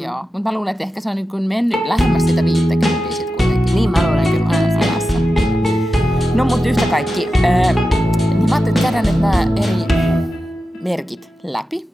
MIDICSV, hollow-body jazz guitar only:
0, 0, Header, 1, 2, 480
1, 0, Start_track
1, 0, Key_signature, 4, "major"
1, 0, Tempo, 564972
1, 23, Time_signature, 7, 3, 24, 8
1, 9781, End_track
2, 0, Start_track
2, 0, Title_t, "Hollow-body jazz guitar"
2, 0, Program_c, 0, 26
2, 1476, Note_on_c, 0, 69, 84
2, 1537, Note_off_c, 0, 69, 0
2, 1705, Note_on_c, 0, 68, 86
2, 2415, Note_off_c, 0, 68, 0
2, 2425, Note_on_c, 0, 68, 86
2, 2884, Note_off_c, 0, 68, 0
2, 2887, Note_on_c, 0, 66, 81
2, 3369, Note_on_c, 0, 64, 81
2, 3382, Note_off_c, 0, 66, 0
2, 3615, Note_off_c, 0, 64, 0
2, 3617, Note_on_c, 0, 66, 81
2, 3680, Note_off_c, 0, 66, 0
2, 3843, Note_on_c, 0, 64, 75
2, 4089, Note_on_c, 0, 68, 88
2, 4093, Note_off_c, 0, 64, 0
2, 4545, Note_off_c, 0, 68, 0
2, 4556, Note_on_c, 0, 68, 83
2, 4794, Note_off_c, 0, 68, 0
2, 4798, Note_on_c, 0, 69, 81
2, 5026, Note_off_c, 0, 69, 0
2, 5049, Note_on_c, 0, 68, 83
2, 5736, Note_off_c, 0, 68, 0
2, 5764, Note_on_c, 0, 68, 81
2, 6228, Note_off_c, 0, 68, 0
2, 6231, Note_on_c, 0, 66, 73
2, 6597, Note_off_c, 0, 66, 0
2, 6600, Note_on_c, 0, 68, 73
2, 6643, Note_off_c, 0, 68, 0
2, 6728, Note_on_c, 0, 69, 78
2, 7900, Note_off_c, 0, 69, 0
2, 8408, Note_on_c, 0, 64, 73
2, 8636, Note_off_c, 0, 64, 0
2, 9781, End_track
0, 0, End_of_file